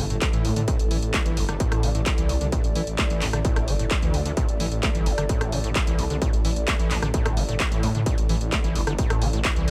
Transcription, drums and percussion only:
0.10 closed hi-hat
0.22 kick, clap, closed hi-hat
0.33 closed hi-hat
0.45 open hi-hat
0.56 closed hi-hat
0.68 kick, closed hi-hat
0.79 closed hi-hat
0.91 open hi-hat
1.02 closed hi-hat
1.14 kick, clap, closed hi-hat
1.26 closed hi-hat
1.37 open hi-hat
1.49 cross-stick, closed hi-hat
1.60 kick, closed hi-hat
1.72 cross-stick, closed hi-hat
1.83 open hi-hat
1.95 closed hi-hat
2.06 kick, clap, closed hi-hat
2.18 closed hi-hat
2.29 open hi-hat
2.41 closed hi-hat
2.52 kick, closed hi-hat
2.64 closed hi-hat
2.75 open hi-hat
2.87 closed hi-hat
2.98 kick, clap, closed hi-hat
3.10 closed hi-hat
3.22 clap, open hi-hat
3.33 cross-stick, closed hi-hat
3.45 kick, closed hi-hat
3.56 cross-stick, closed hi-hat
3.68 open hi-hat
3.79 closed hi-hat
3.91 kick, clap, closed hi-hat
4.02 closed hi-hat
4.14 open hi-hat
4.26 closed hi-hat
4.37 kick, closed hi-hat
4.49 closed hi-hat
4.60 open hi-hat
4.72 closed hi-hat
4.83 kick, clap, closed hi-hat
4.95 closed hi-hat
5.06 open hi-hat
5.18 cross-stick, closed hi-hat
5.29 kick, closed hi-hat
5.41 cross-stick, closed hi-hat
5.52 open hi-hat
5.64 closed hi-hat
5.75 kick, clap, closed hi-hat
5.87 closed hi-hat
5.99 open hi-hat
6.10 closed hi-hat
6.22 kick, closed hi-hat
6.33 closed hi-hat
6.45 open hi-hat
6.56 closed hi-hat
6.68 kick, clap, closed hi-hat
6.79 closed hi-hat
6.91 clap, open hi-hat
7.02 cross-stick, closed hi-hat
7.14 kick, closed hi-hat
7.26 cross-stick, closed hi-hat
7.37 open hi-hat
7.49 closed hi-hat
7.60 kick, clap, closed hi-hat
7.72 closed hi-hat
7.83 open hi-hat
7.95 closed hi-hat
8.06 kick, closed hi-hat
8.18 closed hi-hat
8.29 open hi-hat
8.41 closed hi-hat
8.52 kick, clap, closed hi-hat
8.64 closed hi-hat
8.75 open hi-hat
8.87 cross-stick, closed hi-hat
8.98 kick, closed hi-hat
9.10 cross-stick, closed hi-hat
9.22 open hi-hat
9.33 closed hi-hat
9.45 kick, clap, closed hi-hat
9.56 closed hi-hat

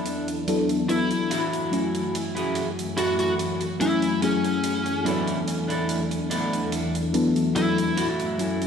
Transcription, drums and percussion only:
0.06 closed hi-hat
0.28 closed hi-hat
0.48 closed hi-hat
0.69 closed hi-hat
0.89 closed hi-hat
1.11 closed hi-hat
1.31 closed hi-hat
1.53 closed hi-hat
1.73 closed hi-hat
1.95 closed hi-hat
2.15 closed hi-hat
2.37 closed hi-hat
2.55 closed hi-hat
2.79 closed hi-hat
2.98 closed hi-hat
3.19 closed hi-hat
3.39 closed hi-hat
3.61 closed hi-hat
3.81 closed hi-hat
4.02 closed hi-hat
4.22 closed hi-hat
4.44 closed hi-hat
4.64 closed hi-hat
4.86 closed hi-hat
5.06 closed hi-hat
5.27 closed hi-hat
5.48 closed hi-hat
5.70 closed hi-hat
5.89 closed hi-hat
6.11 closed hi-hat
6.31 closed hi-hat
6.53 closed hi-hat
6.72 closed hi-hat
6.95 closed hi-hat
7.14 closed hi-hat
7.36 closed hi-hat
7.56 closed hi-hat
7.78 closed hi-hat
7.97 closed hi-hat
8.20 closed hi-hat
8.39 closed hi-hat
8.62 closed hi-hat

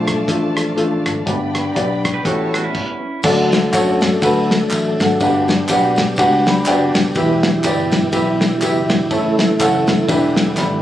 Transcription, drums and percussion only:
0.08 kick, cross-stick, closed hi-hat
0.28 kick, closed hi-hat
0.57 cross-stick, closed hi-hat
0.78 closed hi-hat
1.06 kick, cross-stick, closed hi-hat
1.27 kick, closed hi-hat
1.55 cross-stick, closed hi-hat
1.76 kick, closed hi-hat
2.05 kick, cross-stick, closed hi-hat
2.25 kick, closed hi-hat
2.54 cross-stick, closed hi-hat
2.75 kick, crash
3.23 kick, crash, tambourine
3.52 snare, ride, tambourine
3.73 kick, clap, ride, tambourine
4.01 kick, snare, ride, tambourine
4.22 kick, ride, tambourine
4.51 snare, ride, tambourine
4.70 clap, ride, tambourine
5.00 kick, snare, ride, tambourine
5.20 kick, ride, tambourine
5.48 snare, ride, tambourine
5.68 kick, clap, ride, tambourine
5.96 kick, snare, ride, tambourine
6.16 kick, ride, tambourine
6.46 snare, ride, tambourine
6.66 clap, ride, tambourine
6.95 kick, snare, ride, tambourine
7.15 kick, ride, tambourine
7.43 snare, ride, tambourine
7.64 kick, clap, ride, tambourine
7.91 kick, snare, ride, tambourine
8.12 kick, ride, tambourine
8.41 snare, ride, tambourine
8.61 clap, ride, tambourine
8.90 kick, snare, ride, tambourine
9.11 kick, ride, tambourine
9.39 snare, ride, tambourine
9.60 kick, clap, ride, tambourine
9.87 kick, snare, ride, tambourine
10.08 kick, ride, tambourine
10.36 snare, ride, tambourine
10.57 snare, clap, tambourine

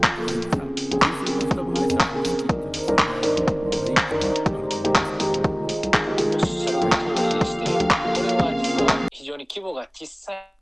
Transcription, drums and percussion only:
0.03 kick, clap, closed hi-hat
0.28 open hi-hat
0.42 closed hi-hat
0.53 kick, closed hi-hat
0.77 open hi-hat
0.92 closed hi-hat
1.02 kick, clap, closed hi-hat
1.26 open hi-hat
1.41 closed hi-hat
1.51 kick, closed hi-hat
1.76 open hi-hat
1.90 closed hi-hat
2.00 kick, clap, closed hi-hat
2.25 open hi-hat
2.39 closed hi-hat
2.49 kick, closed hi-hat
2.74 open hi-hat
2.88 closed hi-hat
2.98 kick, clap, closed hi-hat
3.23 open hi-hat
3.37 closed hi-hat
3.48 kick, closed hi-hat
3.72 open hi-hat
3.87 closed hi-hat
3.97 kick, clap, closed hi-hat
4.21 open hi-hat
4.36 closed hi-hat
4.46 kick, closed hi-hat
4.71 open hi-hat
4.85 closed hi-hat
4.95 kick, clap, closed hi-hat
5.20 open hi-hat
5.34 closed hi-hat
5.44 kick, closed hi-hat
5.69 open hi-hat
5.83 closed hi-hat
5.94 kick, clap, closed hi-hat
6.18 open hi-hat
6.32 closed hi-hat
6.43 kick, closed hi-hat, high conga
6.67 open hi-hat
6.82 closed hi-hat
6.92 kick, clap, closed hi-hat
7.07 high conga
7.16 open hi-hat, high bongo
7.31 closed hi-hat
7.41 kick, closed hi-hat
7.66 open hi-hat, high bongo, low conga
7.80 closed hi-hat, high conga
7.90 kick, clap, closed hi-hat
8.05 high bongo
8.15 open hi-hat
8.29 closed hi-hat
8.39 kick, closed hi-hat, high conga
8.64 open hi-hat
8.78 closed hi-hat
8.89 kick, clap, closed hi-hat
9.03 high conga

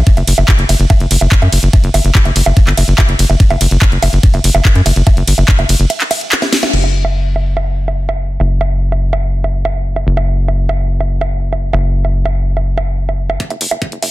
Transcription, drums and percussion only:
0.07 kick, closed hi-hat, ride
0.17 closed hi-hat, high bongo
0.27 open hi-hat, ride
0.38 closed hi-hat, high bongo
0.48 kick, clap, closed hi-hat, ride
0.59 closed hi-hat
0.69 open hi-hat, ride, high bongo
0.80 closed hi-hat
0.90 kick, closed hi-hat, ride, high bongo
1.00 closed hi-hat
1.11 open hi-hat, ride
1.21 closed hi-hat, high bongo
1.32 kick, clap, closed hi-hat, ride
1.42 closed hi-hat, high bongo
1.52 open hi-hat, ride
1.63 closed hi-hat
1.73 kick, closed hi-hat, ride, high bongo
1.84 closed hi-hat
1.94 open hi-hat, ride, high bongo
2.05 closed hi-hat
2.15 kick, clap, closed hi-hat, ride
2.25 closed hi-hat, high bongo
2.36 open hi-hat, ride
2.46 closed hi-hat, high bongo
2.57 kick, closed hi-hat, ride
2.67 clap, closed hi-hat
2.77 open hi-hat, ride, high bongo
2.88 closed hi-hat
2.98 kick, clap, closed hi-hat, ride, high bongo
3.09 closed hi-hat
3.19 open hi-hat, ride
3.30 closed hi-hat, high bongo
3.40 kick, closed hi-hat, ride
3.50 closed hi-hat, high bongo
3.61 open hi-hat, ride
3.71 closed hi-hat
3.82 kick, clap, closed hi-hat, ride, high bongo
3.92 closed hi-hat
4.03 open hi-hat, ride, high bongo
4.13 closed hi-hat
4.23 kick, closed hi-hat, ride
4.34 closed hi-hat, high bongo
4.44 open hi-hat, ride
4.55 closed hi-hat, high bongo
4.65 kick, clap, closed hi-hat, ride
4.75 closed hi-hat
4.86 open hi-hat, ride, high bongo
4.96 closed hi-hat
5.07 kick, closed hi-hat, ride, high bongo
5.17 closed hi-hat
5.28 open hi-hat, ride
5.38 closed hi-hat, high bongo
5.48 kick, clap, closed hi-hat, ride
5.59 closed hi-hat, high bongo
5.69 open hi-hat, ride
5.80 closed hi-hat
5.90 closed hi-hat, ride, high bongo
6.00 clap, closed hi-hat
6.11 open hi-hat, ride, high bongo
6.21 closed hi-hat
6.32 clap, closed hi-hat, ride
6.42 snare, closed hi-hat, high bongo
6.53 snare, open hi-hat, ride
6.63 snare, closed hi-hat, high bongo
6.73 crash
6.84 high bongo
7.05 high bongo
7.36 high bongo
7.57 high bongo
7.88 high bongo
8.09 high bongo
8.40 high bongo
8.61 high bongo
8.92 high bongo
9.13 high bongo
9.44 high bongo
9.65 high bongo
9.96 high bongo
10.17 high bongo
10.48 high bongo
10.69 high bongo
11.00 high bongo
11.21 high bongo
11.53 high bongo
11.73 high bongo
12.05 high bongo
12.25 high bongo
12.57 high bongo
12.78 high bongo
13.09 high bongo
13.30 high bongo
13.40 kick, closed hi-hat
13.50 closed hi-hat, high bongo
13.61 open hi-hat
13.71 high bongo
13.82 kick, closed hi-hat
13.92 closed hi-hat
14.03 open hi-hat, high bongo

